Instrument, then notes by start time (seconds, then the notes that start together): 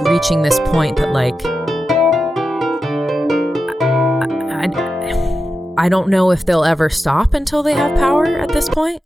lute
Already playing: C4
0.05 A2 D5
0.50 G2 C5
0.74 A#4
0.97 F2 A4
1.44 E2 A#4
1.68 A4
1.89 E2 C4 E4
2.12 F4
2.36 E3 G4
2.61 A#4
2.82 D3 A3 A4
3.09 C5
3.30 F3 A#4
3.55 A4
3.80 C3 A#3 E4
4.30 G2
4.74 F2 F3 A3
4.78 F4
7.72 F2 F3 A3
7.77 F4
8.25 A4
8.49 A#4
8.67 F2 F3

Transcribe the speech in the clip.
reaching this point that like I, I I don't know if they'll ever stop until they have power at this point,